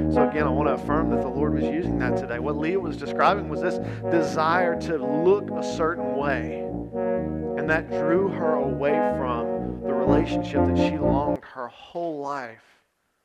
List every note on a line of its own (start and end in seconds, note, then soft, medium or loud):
0.00 0.16 D#2 medium
0.14 0.24 G#3 medium
0.14 0.24 B3 medium
0.37 0.64 D#2 medium
0.62 0.73 F#3 medium
0.62 0.72 A#3 medium
0.85 1.12 A#1 medium
1.10 1.23 F#3 medium
1.10 1.20 A#3 medium
1.35 1.62 D#2 medium
1.60 1.70 F#3 medium
1.60 1.70 A#3 medium
1.83 2.10 A#1 medium
2.07 2.19 F#3 medium
2.07 2.17 A#3 medium
2.32 2.59 D#2 medium
2.55 2.81 F#3 soft
2.55 2.79 A#3 soft
2.80 2.93 A#1 medium
3.04 3.29 F#3 medium
3.04 3.28 A#3 medium
3.27 3.55 D#2 medium
3.53 3.77 F#3 medium
3.53 3.78 A#3 medium
3.77 3.91 A1 medium
4.01 4.26 F#3 medium
4.01 4.25 A#3 medium
4.25 4.52 G#1 medium
4.51 4.75 G#3 soft
4.51 4.74 B3 medium
4.75 4.88 D#2 medium
4.99 5.23 G#3 medium
4.99 5.23 B3 medium
5.23 5.50 G#1 medium
5.48 5.72 G#3 soft
5.48 5.71 B3 soft
5.71 5.85 A#1 medium
5.95 6.20 G#3 soft
5.95 6.19 B3 soft
6.20 6.47 D#2 medium
6.44 6.69 F#3 soft
6.44 6.68 A#3 soft
6.67 6.81 A#1 medium
6.92 7.17 F#3 medium
6.92 7.16 A#3 medium
7.17 7.43 D#2 medium
7.41 7.66 F#3 soft
7.41 7.65 A#3 medium
7.66 7.79 A#1 medium
7.89 8.14 F#3 medium
7.89 8.13 A#3 medium
8.14 8.41 G#1 medium
8.39 8.62 G#3 medium
8.39 8.62 B3 medium
8.62 8.75 D2 medium
8.86 9.10 G#3 medium
8.86 9.09 B3 medium
9.10 9.37 D#2 medium
9.33 9.58 F#3 soft
9.33 9.57 A#3 soft
9.57 9.71 B1 medium
9.80 10.06 F#3 medium
9.80 10.04 A#3 medium
10.04 10.19 A#1 loud
10.04 10.17 F3 medium
10.04 10.14 D4 medium
10.29 10.40 F3 soft
10.29 10.39 D4 medium
10.54 10.80 F2 loud
10.54 10.65 F3 medium
10.54 10.63 D4 medium
10.77 10.88 F3 medium
10.77 10.87 D4 medium
11.01 11.14 A#1 loud
11.01 11.11 F3 medium
11.01 11.12 D4 medium
11.25 11.35 F3 medium
11.25 11.35 D4 medium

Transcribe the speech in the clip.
So, again, I want to affirm that the Lord was using that today. What Leah was describing was this desire to look a certain way. And that drew her away from the relationship that she longed her whole life